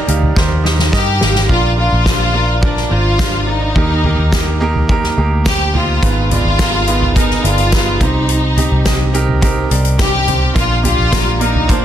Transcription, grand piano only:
0.00 1.51 D#3 medium
0.00 0.07 D#4 loud
0.00 0.08 G4 medium
0.00 0.08 A#4 medium
0.00 1.50 D5 loud
0.00 0.94 D#5 loud
0.07 0.31 D#4 medium
0.07 0.32 G4 medium
0.07 0.32 A#4 medium
0.07 0.32 F5 medium
0.35 0.60 D#4 medium
0.35 0.60 G4 medium
0.35 0.60 A#4 medium
0.35 0.60 C5 medium
0.64 0.88 D#4 medium
0.64 0.88 G4 medium
0.64 0.89 A#4 medium
0.64 0.89 C5 medium
0.92 1.16 D#4 loud
0.92 1.17 G4 loud
0.92 1.17 A#4 medium
0.92 1.17 D#5 loud
1.20 1.44 D#4 medium
1.20 1.45 G4 medium
1.20 1.45 A#4 medium
1.20 1.45 F5 medium
1.48 2.30 A#2 soft
1.48 1.73 D4 medium
1.48 1.73 F4 medium
1.48 1.73 A#4 medium
1.48 1.74 D5 medium
1.76 2.01 D4 medium
1.76 2.01 F4 medium
1.76 2.02 A#4 medium
1.76 2.02 D5 medium
2.05 2.29 D4 medium
2.05 2.30 F4 medium
2.05 2.30 A#4 medium
2.05 2.30 C5 medium
2.33 2.58 D4 medium
2.33 2.58 F4 medium
2.33 2.58 A#4 medium
2.33 2.59 D5 medium
2.61 2.86 D4 medium
2.61 2.86 F4 medium
2.61 2.87 A#4 medium
2.61 2.87 D5 medium
2.90 3.14 D4 medium
2.90 3.15 F4 medium
2.90 3.15 A#4 medium
2.90 3.15 C5 medium
3.18 3.43 D4 medium
3.18 3.43 F4 medium
3.18 3.43 A#4 medium
3.18 3.44 C5 medium
3.46 3.71 D4 medium
3.46 3.71 F4 medium
3.46 3.71 A#4 medium
3.46 3.72 D5 medium
3.75 4.57 D#3 medium
3.75 3.99 A#3 medium
3.75 4.00 D#4 medium
3.75 4.00 G4 medium
3.75 4.00 A#4 medium
4.04 4.28 A#3 medium
4.04 4.28 D#4 medium
4.04 4.28 G4 medium
4.04 4.29 A#4 medium
4.32 4.56 A#3 medium
4.32 4.57 D#4 medium
4.32 4.57 G4 medium
4.32 4.57 A#4 medium
4.60 4.84 A#3 loud
4.60 4.85 D#4 loud
4.60 4.85 G4 medium
4.60 4.85 A#4 loud
4.89 5.13 A#3 medium
4.89 5.13 D#4 medium
4.89 5.13 G4 medium
4.89 5.14 A#4 loud
5.17 5.41 A#3 medium
5.17 5.41 D#4 medium
5.17 5.42 G4 medium
5.17 5.42 A#4 medium
5.45 5.70 A#3 medium
5.45 5.70 D#4 medium
5.45 5.70 G4 medium
5.45 5.71 C5 medium
5.74 5.98 A#3 medium
5.74 5.98 D#4 medium
5.74 5.98 G4 medium
5.74 5.99 C5 medium
6.02 6.84 G#2 medium
6.02 6.26 B3 medium
6.02 6.26 D#4 medium
6.02 6.27 G#4 medium
6.02 6.27 B4 medium
6.30 6.54 B3 medium
6.30 6.55 D#4 medium
6.30 6.55 G#4 medium
6.30 6.55 D5 medium
6.58 6.83 B3 medium
6.58 6.83 D#4 medium
6.58 6.83 G#4 medium
6.58 6.84 A#4 medium
6.87 7.11 B3 medium
6.87 7.11 D#4 medium
6.87 7.12 G#4 medium
6.87 7.12 B4 medium
7.15 7.39 B3 medium
7.15 7.40 D#4 medium
7.15 7.40 G#4 medium
7.15 7.40 A#4 medium
7.43 7.68 B3 medium
7.43 7.68 D#4 medium
7.43 7.68 G#4 medium
7.43 7.69 D5 medium
7.71 7.96 B3 medium
7.71 7.96 D#4 medium
7.71 7.97 G#4 medium
7.71 7.97 B4 medium
8.00 8.82 C3 medium
8.00 8.48 C4 medium
8.00 8.49 D#4 medium
8.00 8.49 G4 medium
8.00 8.49 C5 medium
8.56 8.81 C4 medium
8.56 8.81 D#4 medium
8.56 8.82 G4 medium
8.56 8.82 D#5 medium
8.85 9.09 C4 medium
8.85 9.09 D#4 medium
8.85 9.10 G4 medium
8.85 9.10 D#5 medium
9.13 9.38 C4 medium
9.13 9.38 D#4 medium
9.13 9.38 G4 medium
9.13 9.38 A#4 loud
9.41 9.66 C4 loud
9.41 9.66 D#4 medium
9.41 9.66 G4 medium
9.41 9.67 A#4 loud
9.69 9.94 C4 medium
9.69 9.94 D#4 medium
9.69 9.95 G4 medium
9.69 9.95 D5 medium
9.98 10.22 C4 medium
9.98 10.23 D#4 medium
9.98 10.23 G4 medium
9.98 10.23 C5 medium
10.26 10.51 C4 medium
10.26 10.51 D#4 medium
10.26 10.51 G4 medium
10.26 10.52 C5 medium
10.55 11.36 A#2 medium
10.55 10.79 A#3 medium
10.55 10.79 D4 medium
10.55 10.80 F4 medium
10.55 10.80 A#4 medium
10.83 11.07 A#3 medium
10.83 11.08 D4 medium
10.83 11.08 F4 medium
10.83 11.08 G4 medium
11.11 11.36 A#3 medium
11.11 11.36 D4 medium
11.11 11.36 F4 medium
11.11 11.37 A#4 medium
11.40 11.64 A#3 medium
11.40 11.64 D4 medium
11.40 11.65 F4 medium
11.40 11.65 A#4 medium
11.68 11.85 A#3 medium
11.68 11.85 D4 medium
11.68 11.85 F4 medium
11.68 11.85 C5 loud

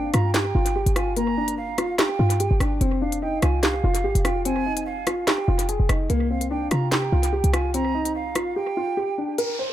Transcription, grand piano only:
0.00 0.10 D4 medium
0.14 0.31 F4 medium
0.34 0.51 G4 medium
0.55 0.72 F4 medium
0.76 0.92 G4 medium
0.96 1.13 F4 medium
1.17 1.33 A#3 loud
1.37 1.54 D4 medium
1.78 1.95 F4 medium
1.99 2.16 G4 medium
2.19 2.36 F4 medium
2.40 2.57 G4 medium
2.61 2.77 D4 medium
2.81 2.98 C4 loud
3.02 3.18 D4 medium
3.22 3.39 D#4 medium
3.43 3.60 F4 medium
3.63 3.80 G4 medium
3.84 4.01 F4 medium
4.04 4.21 G4 medium
4.25 4.42 F4 medium
4.45 4.62 C4 loud
4.66 4.83 D#4 medium
5.07 5.24 F4 medium
5.28 5.44 G4 medium
5.48 5.65 F4 medium
5.69 5.85 G#4 medium
5.89 6.06 D#4 medium
6.10 6.27 A#3 loud
6.30 6.47 C4 medium
6.51 6.68 D4 medium
6.71 6.88 F4 medium
6.92 7.09 G4 loud
7.12 7.29 F4 medium
7.33 7.50 G4 loud
7.54 7.70 F4 medium
7.74 7.91 C4 loud
7.95 8.11 D#4 medium
8.36 8.53 F4 medium
8.56 8.73 G4 medium
8.77 8.94 F4 medium
8.97 9.14 G4 medium
9.18 9.35 D4 medium
9.38 9.55 A#4 loud
9.59 9.73 C5 medium

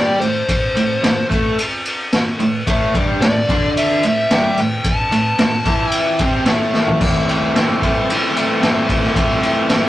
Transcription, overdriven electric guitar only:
0.00 0.19 G3 medium
0.00 0.19 G4 loud
0.20 0.42 A2 medium
0.76 0.97 A2 medium
1.03 1.24 A2 medium
1.30 1.56 A3 loud
1.30 1.57 A4 loud
2.39 2.61 A2 medium
2.67 2.93 A2 medium
2.67 2.93 A3 loud
2.94 3.20 G2 medium
2.94 3.21 G3 loud
3.24 3.44 A2 medium
3.50 4.02 D3 medium
3.50 4.03 D4 loud
4.03 4.25 A2 medium
4.30 4.56 G3 medium
4.30 4.57 G4 loud
4.59 4.79 A2 medium
5.11 5.33 A2 medium
5.39 5.60 A2 medium
5.65 6.18 E3 medium
5.65 6.19 E4 loud
6.20 6.46 C3 medium
6.20 6.46 C4 medium
6.46 6.99 A2 medium
6.46 7.00 A3 loud
7.00 7.27 A2 medium
7.00 7.28 E3 medium
7.00 7.29 A3 loud
7.00 7.29 C4 loud
7.00 7.30 E4 loud
7.28 7.54 A2 medium
7.28 7.55 E3 medium
7.28 7.56 A3 medium
7.28 7.57 C4 medium
7.28 7.57 E4 medium
7.55 7.81 A2 medium
7.55 7.82 E3 medium
7.55 7.83 A3 loud
7.55 7.83 C4 loud
7.55 7.84 E4 loud
7.82 8.08 A2 medium
7.82 8.08 E3 medium
7.82 8.10 A3 medium
7.82 8.10 C4 medium
7.82 8.11 E4 medium
8.09 8.34 A2 medium
8.09 8.34 E3 medium
8.09 8.36 A3 loud
8.09 8.36 C4 medium
8.09 8.36 E4 loud
8.35 8.59 A2 medium
8.35 8.60 E3 medium
8.35 8.61 A3 medium
8.35 8.61 C4 medium
8.35 8.62 E4 medium
8.60 8.86 A2 loud
8.60 8.86 E3 loud
8.60 8.89 A3 medium
8.60 8.88 C4 loud
8.60 8.89 E4 loud
8.87 9.13 A2 medium
8.87 9.13 E3 medium
8.87 9.15 A3 medium
8.87 9.15 C4 medium
8.87 9.15 E4 medium
9.14 9.40 A2 medium
9.14 9.41 E3 medium
9.14 9.42 A3 loud
9.14 9.42 C4 loud
9.14 9.43 E4 loud
9.41 9.67 A2 medium
9.41 9.68 E3 medium
9.41 9.70 A3 medium
9.41 9.70 C4 loud
9.41 9.70 E4 loud
9.69 9.88 A2 medium
9.69 9.88 E3 medium
9.69 9.88 A3 loud
9.69 9.88 C4 loud
9.69 9.88 E4 loud

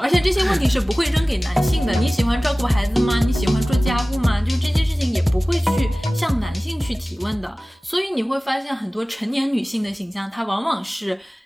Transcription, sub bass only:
0.14 0.98 B1 medium
1.05 1.88 B1 medium
1.93 2.12 E2 medium
2.19 3.03 B1 medium
3.10 3.67 B1 medium
3.73 4.19 A1 medium
4.24 5.08 E2 medium
5.15 5.98 E2 medium
6.04 6.22 A2 loud
6.29 7.14 E2 medium
7.21 7.78 E2 medium
7.83 8.29 D2 medium

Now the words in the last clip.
而且这些问题是不会扔给男性的。你喜欢照顾孩子吗？你喜欢做家务吗？就是这些事情也不会去向男性去提问的。所以你会发现，很多成年女性的形象，她往往是